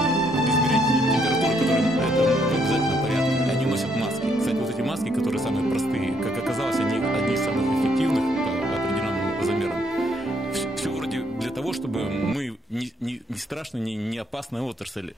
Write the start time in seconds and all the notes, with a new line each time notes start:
Already playing: E2 B2 E3 G3 D4 E4 G4 A5
0.06 C4
0.15 G3
0.33 A1 D3 B3 A5
0.53 E2
0.71 A3
0.88 C3 A3 C4
1.08 E4
1.16 E3 G5
1.26 A4
1.43 A3 E4 E5
1.61 C4
1.71 B3
1.80 A3
1.98 C2 E3 C4 C5
2.16 G2
2.26 D4
2.34 G3
2.52 D3 C4 E4 G5
2.71 E4
2.80 C4
2.90 G4
3.08 C3 C4 E4 E5
3.27 C4
3.37 B3
3.46 G3
3.65 G2 G3 A3 E5
3.84 D3
4.03 G3
4.22 A3 B3 D5
4.41 D4
4.52 A3
4.60 G4
4.78 G3 D4
4.98 A3
5.08 B3
5.16 G3
5.35 C2 C4 A4
5.64 G3 G4
5.91 G2 E4
6.18 G3 D4 F4
6.46 E4 G4
6.73 C4 A4
7.00 C2 D4 G4
7.28 G3
7.54 G2 C4 A4
7.82 G3 G4
8.08 E4 A4
8.35 C4 D4
8.61 C2 E4 G4
8.89 G3
9.15 G2 A4
9.42 G3 F4 G4
9.70 E4 A4
9.98 C4 F4
10.12 E4
10.26 C2 D4 G4
10.54 G3
10.82 G2 C4
11.10 G3
11.38 E4
11.67 C4
11.95 D2 D4 B4
12.23 F3 A4